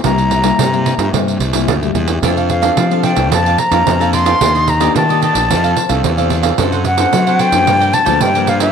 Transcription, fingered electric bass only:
X:1
M:4/4
L:1/16
Q:1/4=110
K:F
V:1 name="Fingered electric bass" clef=bass
C,,4 C,3 G,, G,,2 C,,2 D,,2 E,,2 | F,,4 F,3 C,, F,,2 z F,, F,,4 | _E,,4 _E,3 B,,, F,,2 z C,, =E,,4 | ^F,,4 ^F,3 F,, G,,2 z D,, G,,4 |]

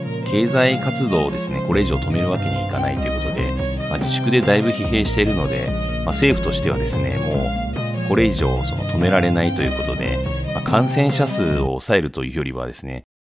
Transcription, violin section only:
X:1
M:4/4
L:1/8
Q:1/4=144
K:Cphr
V:1 name="Violin section"
B c d f2 e d c | c f e f2 g e2 | c d e g2 f e z | B e d e2 f d2 |
B c d f2 e d c | c f e f2 g e2 | c d e g2 f e z |]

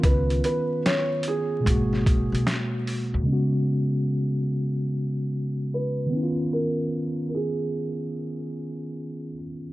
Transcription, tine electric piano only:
X:1
M:4/4
L:1/8
Q:"Swing 16ths" 1/4=74
K:G#dor
V:1 name="Tine electric piano"
[D,B,CE]4 [B,,G,A,F]4 | [C,G,B,CF]6- [C,G,B,CF] [D,B,C=E^E]- | [D,B,C=E^E]6- [D,B,C=E^E] z |]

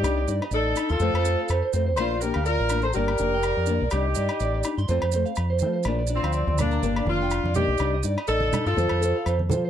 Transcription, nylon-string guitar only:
X:1
M:4/4
L:1/8
Q:"Swing 16ths" 1/4=124
K:Bb
V:1 name="Nylon-string guitar"
[G,D] [DE] z [DE] [F,A,C] [A,C] z [A,C] | [F,B,D] [B,D] z [B,D] [G,B,D] [B,D] z [B,D] | [G,D] D z [DE] [F,A,C] [A,C] z [A,C] | [F,B,D] D z [B,D] [G,B,D] [B,D] z [B,D] |
[G,DE] [DE] z [DE] [CFA] [FA] z [FA] |]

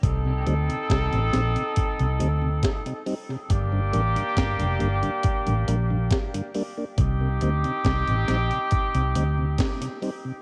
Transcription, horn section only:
X:1
M:4/4
L:1/8
Q:1/4=69
K:Cdor
V:1 name="Horn section"
[CEA]6- [CEA] z | [B,DG]6- [B,DG] z | [CEG]6- [CEG] z |]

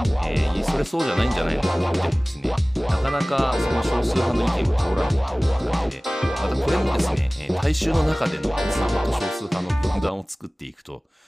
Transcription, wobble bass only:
X:1
M:4/4
L:1/16
Q:"Swing 16ths" 1/4=95
K:Cm
V:1 name="Wobble bass" clef=bass
F,,,3 E,,,2 z2 F,,,3 F,,3 z2 B,,, | z B,,,2 z2 B,,,2 D,, B,,,2 F,, B,,,4 B,,, | C,,3 B,,,2 z2 C,,3 C,,3 z2 F,, | z G,,,2 z2 G,,,2 B,,,3 z4 G,,, D,, |]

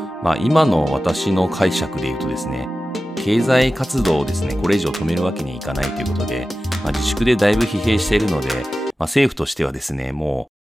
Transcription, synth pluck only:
X:1
M:4/4
L:1/16
Q:"Swing 16ths" 1/4=135
K:Fm
V:1 name="Synth pluck"
z4 e e z B z2 G G z2 G G | z G G z6 z B z G2 G G | z4 e e z B z2 A A z2 c2- | c2 z2 f f z e3 z6 |
z4 e e z B z2 G G z2 G G |]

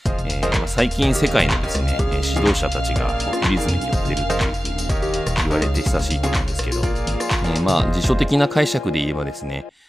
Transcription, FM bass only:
X:1
M:4/4
L:1/16
Q:"Swing 16ths" 1/4=124
K:Fm
V:1 name="FM bass" clef=bass
F,,, F,,,4- F,,, E,,,4- E,,, E,,,3 D,, z | D,, D,,4- D,, B,,,4- B,,, z3 F,, z | F,,, F,,,4- F,,, E,,,4- E,,, E,,,3 D,, z | D,, D,,4- D,, B,,,4 A,,, z4 z |
F,,, z F,,,2 z12 |]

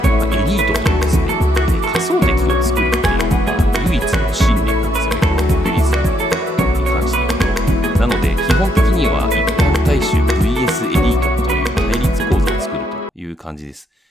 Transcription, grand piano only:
X:1
M:4/4
L:1/16
Q:"Swing 16ths" 1/4=110
K:A
V:1 name="Grand piano"
z16 | z6 g2 f2 e2 c2 B2 | z8 z2 e d c2 B A- | A z12 z3 |
z16 | z12 e4 |]
V:2 name="Grand piano"
[A,CE]6 [E,F,A,DF]8- [E,F,A,DF]2 | [D,F,B,CF]6 [G,B,E]8- [G,B,E]2 | [A,CE]6 [E,F,A,DEF]8- [E,F,A,DEF]2 | [D,F,B,CF]6 [G,B,^DE]8- [G,B,DE]2 |
[A,CE]6 [E,F,A,DEF]8- [E,F,A,DEF]2 | [D,F,B,CF]6 [G,B,E]8- [G,B,E]2 |]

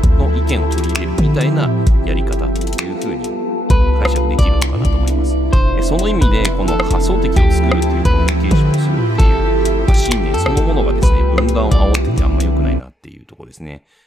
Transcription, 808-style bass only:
X:1
M:4/4
L:1/16
Q:1/4=131
K:C
V:1 name="808-style bass" clef=bass
D,,8- D,,2 D,4 A,,2 | G,,,8 z8 | C,,6 C,,3 C, C,,6 | F,,,6 F,,,6 F,,,4 |
D,,6 D,,4 D,4 A,,2 | G,,,6 G,,,4 G,, G,,, G,,,4 | C,,6 C,,3 C, C,,6 |]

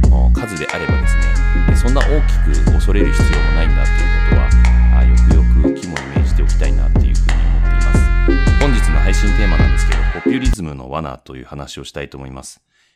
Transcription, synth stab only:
X:1
M:4/4
L:1/16
Q:"Swing 16ths" 1/4=91
K:Bbdor
V:1 name="Synth stab"
z2 [DFAc] z6 [DFAc] z6 | z2 [DFAc] z12 z | z2 [DFAc] z12 z | z2 [DFAc] z8 z3 [DFAc] z |]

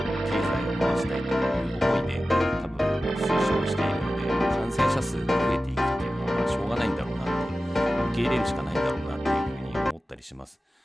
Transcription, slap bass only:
X:1
M:4/4
L:1/8
Q:"Swing" 1/4=121
K:Bb
V:1 name="Slap bass" clef=bass
G,,,2 B,,,2 C,,2 B,,, =E,,, | F,,,2 A,,, G,,, F,,,2 G,,,2 | B,,,2 A,,, G,,, B,,,2 C,,2 | B,,,2 C,, D,, B,,,2 F,, A,,, |
B,,,2 C,,2 D,,2 C,, A,,, |]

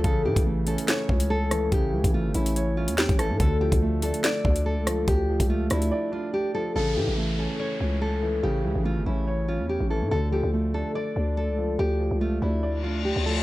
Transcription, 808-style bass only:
X:1
M:4/4
L:1/16
Q:1/4=143
K:Dm
V:1 name="808-style bass" clef=bass
A,,,2 A,, A,,,4 z3 ^C,,6 | A,,,2 ^C,, A,,,2 G,,, A,,,4- A,,, E,,2 A,,,2 A,, | D,,3 D,,4 z3 D,,3 ^C,,3 | D,,3 ^C,,3 D,,2 z8 |
A,,,2 A,, A,,,4 z3 ^C,,6 | A,,,2 ^C,, A,,,2 G,,, A,,,4- A,,, E,,2 A,,,2 A,, | D,,3 D,,4 z3 D,,3 ^C,,3 | D,,3 ^C,,3 D,,6- D,, D,,3 |]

